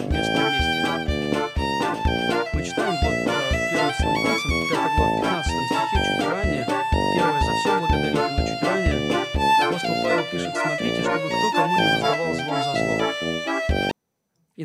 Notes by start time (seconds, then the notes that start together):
Already playing: G1
0.11 A1 G5, kick
0.22 snare
0.35 C#4 E4 A4, snare
0.59 E2, kick
0.83 C#4 E4 G4, snare
1.08 D2 D5, kick
1.20 snare
1.32 D4 F4 A4, snare
1.56 C#2 A#5, kick, snare
1.80 A1 D4 F4 G4 A5, snare
1.93 A5, snare
2.05 A#1 G5, kick
2.17 snare
2.29 D4 F4 A#4 F5, snare
2.46 E5
2.53 F2, kick
2.70 G5
2.77 D4 F4 G4, snare
2.82 F5
3.02 A#1 E5, kick
3.26 D4 F4 A#4 D5, snare
3.39 snare
3.51 A#1 E5, kick
3.75 D4 F4 A4 F5, snare
3.89 G5
4.00 A1 A5, kick
4.15 C#6
4.22 C#4 E4 A4, snare
4.38 D6
4.49 E2 C#6, kick
4.63 C#6
4.73 C#4 E4 G4 A5, snare
4.98 A1, kick
5.21 C#4 E4 A4 G5, snare
5.46 E2 A#5, kick
5.71 C#4 E4 A4 A5, snare
5.75 A5 A#5
5.85 A5
5.95 G1 G5, kick
6.19 D4 G4 A#4 F5, snare
6.34 E5
6.44 D2, kick
6.58 F5
6.68 D4 G4 C#5 A5, snare
6.92 G1 A#5, kick
7.17 D4 G4 A#4 A5, snare
7.41 A1 A#5, kick
7.65 D4 G4 A#4 A5, snare
7.80 A5
7.89 D2 G5, kick
8.02 snare
8.14 D4 F4 A4 F5, snare
8.37 A1, kick
8.62 D4 F4 G4 E5, snare
8.86 D2, kick
8.92 D5
9.10 D4 F4 G4, snare
9.23 snare
9.34 C#2 A5, kick
9.58 D4 F4 A4 G5, snare
9.71 G5, snare
9.82 A#1 F5
10.06 D4 F4 A#4 E5
10.18 D5
10.32 F2
10.45 F5
10.54 D4 F4 A#4 E5
10.80 A#1 D5
11.03 D4 F4 A#4 C#5
11.28 A#1 A#5
11.53 D4 F4 C#5 A5
11.67 A5
11.76 A1 G5
12.01 C#4 E4 A4 F5
12.13 E5
12.24 E2
12.39 G5
12.48 C#4 E4 A4 F5
12.73 A1 E5
12.98 C#4 E4 A4 D5
13.21 E2
13.46 C#4 E4 G4 E5
13.69 G1 G5, kick
13.81 snare